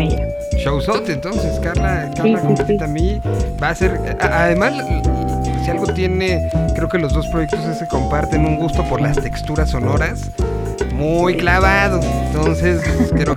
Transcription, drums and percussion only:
0.09 kick, closed hi-hat
0.51 kick, closed hi-hat
0.80 cross-stick
0.92 cross-stick, closed hi-hat
1.32 open hi-hat
1.63 cross-stick
1.75 kick, closed hi-hat
2.04 cross-stick
2.16 closed hi-hat
2.56 cross-stick, closed hi-hat
2.98 kick, closed hi-hat
3.26 cross-stick
3.38 kick, closed hi-hat
3.81 kick, closed hi-hat
4.09 cross-stick
4.22 cross-stick, closed hi-hat
4.61 open hi-hat
4.90 kick, cross-stick
5.04 kick, closed hi-hat
5.33 cross-stick
5.44 closed hi-hat
5.85 cross-stick, closed hi-hat
6.27 closed hi-hat
6.54 kick, cross-stick
6.67 kick, closed hi-hat
7.10 kick, closed hi-hat
7.38 cross-stick
7.50 cross-stick, closed hi-hat
7.90 open hi-hat
8.20 cross-stick
8.32 kick, closed hi-hat
8.61 cross-stick
8.73 kick, closed hi-hat
9.14 cross-stick, closed hi-hat
9.56 kick, closed hi-hat
9.84 cross-stick
9.96 kick, closed hi-hat
10.38 kick, closed hi-hat
10.66 cross-stick
10.78 cross-stick, closed hi-hat
11.18 closed hi-hat
11.47 kick, cross-stick
11.61 kick, closed hi-hat
11.90 cross-stick
12.02 closed hi-hat
12.43 cross-stick, closed hi-hat
12.85 kick, closed hi-hat
13.11 kick, cross-stick
13.26 closed hi-hat

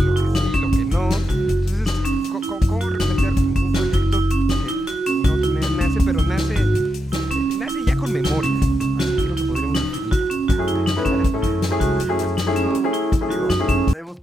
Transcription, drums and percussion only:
0.16 closed hi-hat
0.35 snare, closed hi-hat
0.54 kick, snare, closed hi-hat
0.72 kick, closed hi-hat
0.91 kick, closed hi-hat
1.10 snare, closed hi-hat
1.29 kick, closed hi-hat
1.49 closed hi-hat
1.67 closed hi-hat
1.86 snare, closed hi-hat
2.05 closed hi-hat
2.24 closed hi-hat
2.43 closed hi-hat
2.61 kick, closed hi-hat
2.81 closed hi-hat
3.00 snare, closed hi-hat
3.18 kick, closed hi-hat
3.37 kick, closed hi-hat
3.56 kick, closed hi-hat
3.74 snare, closed hi-hat
3.93 kick, closed hi-hat
4.12 closed hi-hat
4.30 closed hi-hat
4.49 snare, closed hi-hat
4.68 closed hi-hat
4.87 snare, closed hi-hat
5.06 snare, closed hi-hat
5.24 kick, closed hi-hat
5.43 snare, closed hi-hat
5.61 snare, closed hi-hat
5.81 kick, closed hi-hat
6.00 kick, closed hi-hat
6.18 kick, closed hi-hat
6.37 snare, closed hi-hat
6.56 kick, closed hi-hat
6.75 closed hi-hat
6.94 closed hi-hat
7.13 snare, closed hi-hat
7.31 closed hi-hat
7.51 snare, closed hi-hat
7.69 closed hi-hat
7.87 kick, closed hi-hat
8.06 snare, closed hi-hat
8.25 snare, closed hi-hat
8.43 closed hi-hat
8.62 kick, closed hi-hat
8.80 snare, closed hi-hat
9.00 snare, closed hi-hat
9.18 kick, closed hi-hat
9.37 closed hi-hat
9.56 closed hi-hat
9.74 snare, closed hi-hat
9.94 closed hi-hat
10.12 kick, closed hi-hat
10.31 closed hi-hat
10.49 kick, closed hi-hat
10.68 closed hi-hat
10.87 snare, closed hi-hat
11.05 kick, closed hi-hat
11.24 kick, closed hi-hat
11.43 kick, closed hi-hat
11.62 snare, closed hi-hat
11.81 kick, closed hi-hat
12.00 closed hi-hat
12.19 snare, closed hi-hat
12.38 snare, closed hi-hat
12.56 snare, closed hi-hat
12.75 closed hi-hat
12.94 closed hi-hat
13.12 kick, closed hi-hat
13.31 closed hi-hat
13.50 snare, closed hi-hat
13.69 kick, closed hi-hat
13.87 kick, snare, closed hi-hat

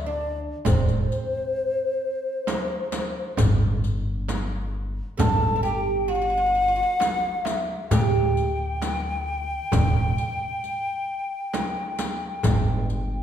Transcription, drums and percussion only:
0.21 darbuka ka
0.65 riq, frame drum, darbuka dum
0.89 riq, darbuka ka
1.12 riq, darbuka ka
2.47 riq, darbuka tek, frame drum
2.92 riq, darbuka tek, frame drum
3.37 riq, frame drum, darbuka dum
3.84 riq
4.29 riq, darbuka tek, frame drum
4.74 darbuka ka
5.19 riq, darbuka dum, frame drum
5.42 darbuka ka
5.65 riq, darbuka ka
7.00 riq, darbuka tek, frame drum
7.45 riq, darbuka tek, frame drum
7.91 riq, frame drum, darbuka dum
8.35 riq, darbuka ka
8.82 riq, darbuka tek, frame drum
9.27 darbuka ka
9.72 riq, darbuka dum, frame drum
9.95 darbuka ka
10.18 riq, darbuka ka
10.63 riq, darbuka ka
11.53 riq, darbuka tek, frame drum
11.99 riq, darbuka tek, frame drum
12.43 riq, darbuka dum, frame drum
12.90 riq, darbuka ka

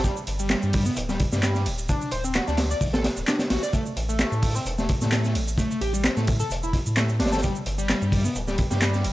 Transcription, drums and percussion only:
0.04 kick, closed hi-hat, shaker
0.17 shaker
0.27 closed hi-hat, ride
0.39 shaker
0.50 snare, clap, closed hi-hat, shaker
0.62 shaker
0.73 kick, open hi-hat, ride
0.86 shaker
0.96 closed hi-hat, shaker
1.09 snare, shaker
1.20 kick, closed hi-hat, ride
1.32 snare, shaker
1.43 snare, clap, closed hi-hat, shaker
1.55 snare, shaker
1.66 closed hi-hat, ride
1.78 shaker
1.89 kick, closed hi-hat, shaker
2.01 shaker
2.11 closed hi-hat, ride
2.25 shaker
2.35 snare, clap, closed hi-hat, shaker
2.48 snare, shaker
2.57 snare, closed hi-hat, ride
2.71 shaker
2.81 kick, open hi-hat, shaker
2.94 snare, closed hi-hat, shaker
3.04 snare, closed hi-hat, ride
3.17 shaker
3.27 snare, clap, closed hi-hat, shaker
3.39 snare, closed hi-hat, shaker
3.50 snare, closed hi-hat, ride
3.62 snare, shaker
3.73 kick, closed hi-hat, shaker
3.86 shaker
3.97 closed hi-hat, ride
4.09 shaker
4.19 snare, clap, closed hi-hat, shaker
4.32 shaker
4.42 kick, open hi-hat, ride
4.55 shaker
4.66 closed hi-hat, shaker
4.78 snare, shaker
4.89 kick, closed hi-hat, ride
5.01 snare, shaker
5.12 snare, clap, closed hi-hat, shaker
5.24 snare, shaker
5.35 closed hi-hat, ride
5.48 shaker
5.58 kick, closed hi-hat, shaker
5.71 shaker
5.81 closed hi-hat, ride
5.94 shaker
6.04 snare, clap, closed hi-hat, shaker
6.17 snare, shaker
6.27 kick, closed hi-hat, ride
6.40 shaker
6.51 closed hi-hat, shaker
6.63 shaker
6.73 kick, closed hi-hat, ride
6.86 shaker
6.97 snare, clap, closed hi-hat, shaker
7.09 shaker
7.19 snare, closed hi-hat, ride
7.26 snare, closed hi-hat
7.32 snare, closed hi-hat, shaker
7.37 snare, closed hi-hat
7.43 kick, closed hi-hat, shaker
7.56 shaker
7.66 closed hi-hat, ride
7.79 shaker
7.89 snare, clap, closed hi-hat, shaker
8.02 shaker
8.12 kick, open hi-hat, ride
8.25 shaker
8.36 closed hi-hat, shaker
8.48 snare, shaker
8.58 kick, closed hi-hat, ride
8.71 snare, shaker
8.82 snare, clap, closed hi-hat, shaker
8.94 snare, shaker
9.04 closed hi-hat, ride

